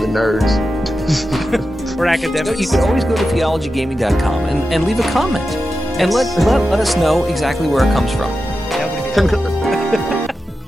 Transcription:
Already playing: 808-style bass F1, nylon-string guitar F3 C4 D#4 G#4, grand piano G#3 C4 D#4 F4, soft synth lead D#4, synth bell A#5 C6
0.39 808-style bass G#1, nylon-string guitar G#3, grand piano A#3 C4 D#4, kick, closed hi-hat
0.43 grand piano G4
0.87 soft synth lead D#4, nylon-string guitar G4
1.33 nylon-string guitar C4, clap, closed hi-hat
1.56 808-style bass A#1
1.79 soft synth lead C4, nylon-string guitar G4, closed hi-hat
2.14 808-style bass G#1
2.25 nylon-string guitar G#4, synth bell D#6, closed hi-hat
2.48 nylon-string guitar A#4
2.69 808-style bass D#2, grand piano A#3 C4 D#4, nylon-string guitar C4, synth bell A#5, kick, closed hi-hat
2.74 grand piano G4
3.17 nylon-string guitar A#4, clap, closed hi-hat
3.64 nylon-string guitar G4
4.08 808-style bass C#2, nylon-string guitar C#3, grand piano G#3 C4 D#4, soft synth lead D#4, string section F4 C5 F5 G#5, synth bell F5, kick, closed hi-hat
4.12 grand piano F4
4.51 soft synth lead G4
4.56 nylon-string guitar C4, soft synth lead F4
5.02 nylon-string guitar G#3, soft synth lead C#4, clap, closed hi-hat
5.48 nylon-string guitar A#3, soft synth lead D#4, synth bell D#5, closed hi-hat
5.72 nylon-string guitar C4
5.94 nylon-string guitar F4, soft synth lead F4, string section D#5, closed hi-hat
6.39 808-style bass C#2, grand piano G#3 C4 D#4, nylon-string guitar G#3, soft synth lead G#4, kick, closed hi-hat
6.43 grand piano F4
6.86 nylon-string guitar F4, soft synth lead C5, clap, closed hi-hat
7.33 nylon-string guitar C4, soft synth lead A#4
7.74 grand piano A#3, soft synth lead G4
7.79 808-style bass G#1, nylon-string guitar G#3, string section G#3 C5 G5 A#5, grand piano C4 D#4 G5, soft synth lead G#4, kick, closed hi-hat
8.25 nylon-string guitar G4, soft synth lead A#4, synth bell G5
8.66 soft synth lead B4
8.71 nylon-string guitar C4, soft synth lead C5, synth bell F5, clap, closed hi-hat
9.18 808-style bass D#2, nylon-string guitar G4, soft synth lead G4, kick, closed hi-hat
9.62 nylon-string guitar D#3, grand piano A#3 C#4 F4, string section D#4 C#5 A#5
9.66 grand piano G4
10.08 grand piano A#3 C#4 F4, nylon-string guitar A#3
10.12 grand piano G4

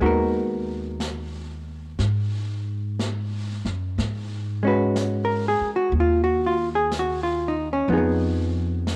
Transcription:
0.01 upright bass D#2, hollow-body jazz guitar G#3 B3 D#4 F#4 A#4, brush sweep
0.06 hollow-body jazz guitar A#4
1.00 brush sweep, snare, hi-hat pedal
1.99 upright bass G#2, brush sweep, snare
2.99 brush sweep, snare, hi-hat pedal
3.65 upright bass F#2, snare
3.98 upright bass G#2, brush sweep, snare
4.63 hollow-body jazz guitar G#3 C#4 F#4
4.68 hollow-body jazz guitar B4
4.96 brush sweep, snare, hi-hat pedal
5.25 hollow-body jazz guitar A#4
5.48 hollow-body jazz guitar G#4
5.61 muted upright bass stroke
5.76 hollow-body jazz guitar F#4
5.92 upright bass D#2, brush sweep
6.00 hollow-body jazz guitar F4
6.24 hollow-body jazz guitar F#4
6.46 hollow-body jazz guitar F4
6.75 hollow-body jazz guitar G#4
6.92 brush sweep, snare, hi-hat pedal
6.99 hollow-body jazz guitar F#4
7.23 hollow-body jazz guitar F4
7.48 hollow-body jazz guitar D#4
7.73 hollow-body jazz guitar C#4
7.88 upright bass F2, hollow-body jazz guitar F3 B3, brush sweep
7.92 hollow-body jazz guitar D#4 G#4
7.97 hollow-body jazz guitar B3
8.87 brush sweep, snare, hi-hat pedal

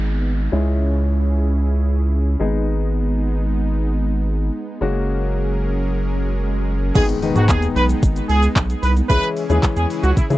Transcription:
Already playing: analog synth bass G#1, grand piano G#3 B3 D#4 G#4, supersaw synth G#3 B3 D#4, downlifter
0.52 analog synth bass C#2, supersaw synth C#3 C#4 E4 G#4, grand piano G#3 C#4 E4 G#4
2.40 analog synth bass G#1, grand piano G#3 B3 D#4 G#4, supersaw synth G#3 B3 D#4
4.81 analog synth bass F#1, supersaw synth F#3 C#4 G#4 A#4, grand piano G#3 A#3 C#4 F#4, swell
6.95 analog synth bass G#1, grand piano D#3 G#3 B3 D#4 G#4, supersaw synth G#3 B3 D#4, horn section G#4, kick, closed hi-hat, crash, impact, shaker
7.09 closed hi-hat, shaker
7.22 grand piano D#3 G#3 B3 D#4 B4, open hi-hat, shaker
7.35 analog synth bass G#2, grand piano D#3 G#3 B3 D#4 G#4, horn section F#4, closed hi-hat, shaker
7.49 analog synth bass D#2, horn section G#4, kick, clap, closed hi-hat, shaker
7.62 closed hi-hat, shaker
7.76 analog synth bass B1, horn section B4, open hi-hat, shaker
7.89 closed hi-hat, shaker
8.03 analog synth bass G#1, kick, closed hi-hat, shaker
8.16 closed hi-hat, shaker
8.29 analog synth bass C#2, horn section G#4, open hi-hat, shaker
8.43 closed hi-hat, shaker
8.56 analog synth bass B1, kick, clap, closed hi-hat, shaker
8.70 closed hi-hat, shaker
8.83 analog synth bass C2, horn section B4, open hi-hat, shaker
8.97 closed hi-hat, shaker
9.09 analog synth bass C#2, supersaw synth C#3 C#4 E4 G#4, grand piano E3 G#3 C#4 E4 G#4, horn section B4, kick, closed hi-hat, shaker
9.23 closed hi-hat, shaker
9.37 open hi-hat, shaker
9.50 analog synth bass D#2, grand piano E3 G#3 C#4 E4 G#4, horn section G#4, closed hi-hat, shaker
9.63 kick, clap, closed hi-hat, shaker
9.77 analog synth bass E2, horn section G#4, closed hi-hat, shaker
9.90 open hi-hat, shaker
10.03 analog synth bass C#2, horn section F#4, closed hi-hat, shaker
10.17 analog synth bass C#3, horn section E4, kick, closed hi-hat, shaker
10.30 analog synth bass C#3, grand piano E3 G#3 C#4 E4 G#4, closed hi-hat, shaker

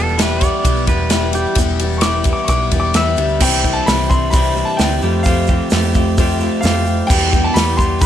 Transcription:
Already playing: picked electric bass E1, clean electric guitar E2 G3, steel-string acoustic guitar B3 E4 G4
0.00 pedal steel guitar A4
0.08 shaker
0.18 steel-string acoustic guitar E3 G3 B3 E4 G4, snare, ride, shaker
0.23 pedal steel guitar B4
0.41 steel-string acoustic guitar B3 E4 G4, pedal steel guitar D5, kick, ride, shaker
0.63 picked electric bass B1, clean electric guitar E3, steel-string acoustic guitar G3 B3 E4 G4, kick, ride, shaker
0.77 shaker
0.87 picked electric bass E1, clean electric guitar G3, steel-string acoustic guitar B3 E4 G4, pedal steel guitar B4, kick, ride, shaker
1.10 steel-string acoustic guitar E3 G3 B3 E4 G4, snare, ride, shaker
1.33 clean electric guitar G3, steel-string acoustic guitar B3 E4 G4, pedal steel guitar G4, ride, shaker
1.46 shaker
1.55 picked electric bass E1, clean electric guitar E2, steel-string acoustic guitar E3 G3 B3 E4 G4, kick, ride, shaker
1.79 clean electric guitar G3, steel-string acoustic guitar B3 E4 G4, ride, shaker
1.92 shaker
1.98 grand piano C#6 D6, snare, ride
2.03 steel-string acoustic guitar E3 G3 B3 E4 G4, shaker
2.24 steel-string acoustic guitar B3 E4 G4, kick, ride, shaker
2.33 grand piano D6
2.38 shaker
2.45 grand piano C#6, ride
2.49 picked electric bass B1, clean electric guitar E3, steel-string acoustic guitar G3 B3 E4 G4, grand piano D6, kick, shaker
2.71 picked electric bass E1, clean electric guitar G3, steel-string acoustic guitar B3 E4 G4, kick, ride, shaker
2.80 grand piano D6
2.94 picked electric bass E2, steel-string acoustic guitar E3 G3 B3 E4 G4, grand piano E5 E6, snare, ride, shaker
3.16 picked electric bass D2, clean electric guitar G3, steel-string acoustic guitar E4 G4, ride, shaker
3.20 steel-string acoustic guitar B3
3.28 shaker
3.40 picked electric bass C2, steel-string acoustic guitar C3 G3 C4 E4 G4, clean electric guitar E3, grand piano G5, kick, crash, shaker
3.64 clean electric guitar G3, steel-string acoustic guitar C4 E4 G4, kick, shaker
3.73 grand piano A5
3.86 picked electric bass C2, clean electric guitar E3, steel-string acoustic guitar G3 C4 E4 G4, grand piano B5, snare, open hi-hat, shaker
4.07 steel-string acoustic guitar C4 E4 G4, grand piano C6, kick, shaker
4.13 clean electric guitar G3
4.30 steel-string acoustic guitar C3 G3 C4 E4 G4, clean electric guitar E3, grand piano B5, kick, open hi-hat, shaker
4.55 clean electric guitar G3, steel-string acoustic guitar C4 E4 G4, shaker
4.65 grand piano A5
4.77 picked electric bass D2, clean electric guitar E3, steel-string acoustic guitar G3 C4, grand piano G5, snare, open hi-hat, shaker
4.82 steel-string acoustic guitar E4 G4
5.01 picked electric bass F2, clean electric guitar F3 A3, steel-string acoustic guitar C4 F4 G4, shaker
5.23 steel-string acoustic guitar F3, grand piano F5, kick, open hi-hat, shaker
5.27 steel-string acoustic guitar A3 C4 F4 G4
5.47 clean electric guitar A3, steel-string acoustic guitar F4 G4, kick, shaker
5.51 steel-string acoustic guitar C4
5.70 picked electric bass F2, clean electric guitar F3, steel-string acoustic guitar A3 C4 F4 G4, snare, open hi-hat, shaker
5.94 clean electric guitar A3, steel-string acoustic guitar C4 F4 G4, kick, shaker
6.17 steel-string acoustic guitar F3 A3 C4 F4 G4, kick, open hi-hat, shaker
6.40 clean electric guitar A3, steel-string acoustic guitar C4 F4 G4, shaker
6.61 picked electric bass F2, clean electric guitar F3, steel-string acoustic guitar A3 C4 F4, grand piano F5, shaker
6.65 steel-string acoustic guitar G4, snare, open hi-hat
6.85 steel-string acoustic guitar C4 F4 G4, shaker
7.07 clean electric guitar E2 B2, picked electric bass E2, steel-string acoustic guitar E3 G3 B3 E4 G4, grand piano G5, kick, shaker
7.11 crash
7.32 clean electric guitar E3 G3, steel-string acoustic guitar B3 E4 G4, kick, shaker
7.44 grand piano A5
7.53 picked electric bass E2, clean electric guitar E3, steel-string acoustic guitar G3 B3 E4 G4, grand piano B5, snare, open hi-hat, shaker
7.77 clean electric guitar E3 G3, steel-string acoustic guitar B3 E4 G4, grand piano C6, kick, shaker
7.99 clean electric guitar E2 B2, steel-string acoustic guitar E3 G3 B3 E4 G4, grand piano B5, kick, open hi-hat, shaker

